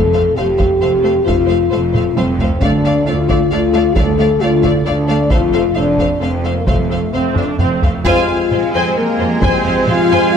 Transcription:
Already playing: F1 F2 A4
0.13 A3 C5 F5
0.36 F1 F2 A3 G4 C5 F5
0.58 A3 C5 F5, taiko
0.81 F1 F2 A3 C5 F5
1.03 A3 C5 F5
1.24 F1 F2 A3 F4 C5 F5, taiko
1.47 A3 C5 F5
1.71 F1 F2 A3 C5 F5
1.93 A3 C5 F5, taiko mid
2.15 F1 F2 A3 C4 C5 F5, taiko high
2.39 A3 C5 F5, taiko low
2.60 D2 A3 D4 D5 F5, taiko
2.84 A3 D5 F5
3.06 D2 A3 F4 D5 F5
3.29 A3 D5 F5, taiko
3.52 D2 A3 F4 D5 F5
3.73 A3 D5 F5
3.96 D2 A3 A4 D5 F5, taiko
4.18 A3 D5 F5
4.40 D2 A3 F4 D5 F5
4.63 A3 D5 F5, taiko
4.85 D2 A3 D4 D5 F5
5.08 A3 D5 F5
5.30 F1 F2 A3 F4 C5 F5, taiko
5.52 A3 C5 F5
5.75 F1 F2 A3 D4 C5 F5
5.98 A3 C5 F5, taiko
6.21 F1 F2 A3 C4 C5 F5
6.44 A3 C5 F5
6.55 A#3
6.66 F1 F2 A3 C5 F5, taiko
6.90 A3 C5 F5
7.13 F1 F2 C4 C5 F5
7.36 D4 C5 F5, taiko low-mid
7.58 F1 F2 C4 C5 F5, taiko low-mid
7.83 A3 C5 F5, taiko low
8.04 F2 C3 G#3 C4 F4 C5 F5 G#5, taiko
8.28 F2 G#4 F5
8.51 F2 G#3 F4 C5, taiko mid
8.74 F2 C4 C5 G#5
8.96 F3 A#3 A#4
9.19 F2 F4 C5
9.41 F2 C4 C5 G#5, taiko
9.65 F2 G#4 F5
9.87 F2 F4 C5 F5, taiko mid
10.11 F2 C5 G#5
10.32 G#3

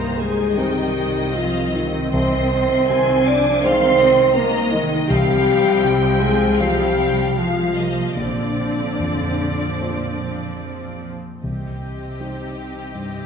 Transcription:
Already playing: C2 G2 D#3 D#4 A#4 C5
0.00 A#3 A#5
0.18 G#3 G#4 G#5
0.56 G3 C4 D#4 G4 C5 D#5 G5
1.33 F3 C4 F4 F5
1.72 D#3 D#4 D#5
2.13 C2 D#3 C4 C5 D#5 C6
2.89 C3 D#3 G#5
3.26 F3 D4 D5 D6
3.61 D#3 G#3 C4 D#4 C5 F5 C6
3.99 D#3 D#5
4.34 D#3 G#3 A#3 A#4 D#5 A#5
4.71 D#3 D#4 D#5
5.08 C2 F3 G3 C4 G4 F5 G5
5.84 C3 G5
6.20 G#3 G#4 G#5
6.58 F3 G3 F4 G4 C5 F5 G5
7.36 F3 G#3 F4 F5
7.76 A#3 D#5
8.16 A#1 D3 F3 C4 D4 D5
9.00 F2
9.81 A#3 F4 C5
11.42 C2 C3 C4 G4 D#5
12.20 G3 D#4 C5
12.95 G2

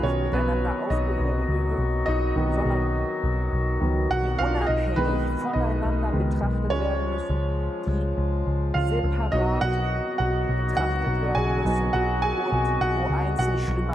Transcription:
0.03 B1 D#3 F#3 B3 C#4 F#4 C#5
0.33 B1 B3 B4
0.90 B1 D#4 D#5
1.20 B1
1.49 C#2
1.78 B1
2.06 B1 D#4 D#5
2.36 B1 D#3 F#3 B3
2.65 B1
3.24 B1
3.53 B1
3.81 C#2 D#3 F#3 B3
4.11 B1 F#4 F#5
4.39 B1 F4 F5
4.67 B1 B2 G#3 D#4 D#5
4.96 B1 D#3 G#3 B3 B4
5.53 B1 D#4 D#5
5.85 B1
6.12 C#2 D#3 G#3 B3
6.43 B1
6.70 C#2 C#3 F3 G#3 C#4 F4 C#5
7.30 C#2
7.87 C#2
8.18 C#2
8.47 C#2
8.74 C#2 F4 F5
9.04 C#2
9.32 B1 D#3 F#3 B3 D#4 F#4 D#5
9.61 B1 F#4 F#5
10.18 B1 F#4 F#5
10.49 B1
10.77 C#2 F#3 B3 D#4 F#4 F#5
11.07 B1
11.35 B1 G#4 G#5
11.65 B1 F#3 B3 D#4
11.93 B1 F#4 F#5
12.22 G#4 G#5
12.52 B1
12.81 B1 F#4 F#5
13.10 C#2
13.39 B1 F#4 F#5
13.68 B1

